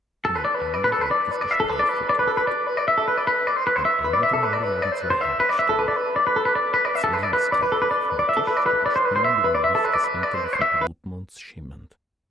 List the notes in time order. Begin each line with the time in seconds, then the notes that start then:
0.25 A4
0.35 B4
0.45 D5
0.54 B4
0.74 D5
0.84 B4
0.92 A4
1.01 B4
1.11 D5
1.31 B4
1.41 D5
1.51 E5
1.60 A4
1.69 B4
1.79 D5
1.89 B4
2.09 D5
2.19 B4
2.27 A4
2.37 B4
2.47 D5
2.67 B4
2.77 D5
2.88 E5
2.98 A4
3.08 B4
3.17 D5
3.27 B4
3.47 D5
3.56 C5
3.67 B4
3.76 C5
3.85 E5
4.04 B4
4.13 D5
4.23 E5
4.33 A4
4.43 B4
4.53 D5
4.63 B4
4.82 D5
4.92 C5
5.01 B4
5.10 C5
5.21 E5
5.40 B4
5.49 D5
5.59 E5
5.69 A4
5.79 B4
5.88 D5
5.96 B4
6.16 D5
6.27 B4
6.36 A4
6.45 B4
6.55 D5
6.74 B4
6.85 D5
6.95 E5
7.04 A4
7.13 B4
7.23 D5
7.33 B4
7.52 D5
7.63 B4
7.72 A4
7.82 B4
7.91 D5
8.10 B4
8.19 D5
8.29 E5
8.37 A4
8.47 B4
8.57 D5
8.66 B4
8.86 D5
8.96 C5
9.05 B4
9.16 C5
9.24 E5
9.44 B4
9.55 D5
9.64 E5
9.75 A4
9.84 B4
9.93 D5
10.04 B4
10.23 D5
10.34 C5
10.44 B4
10.53 C5
10.62 E5
10.81 B4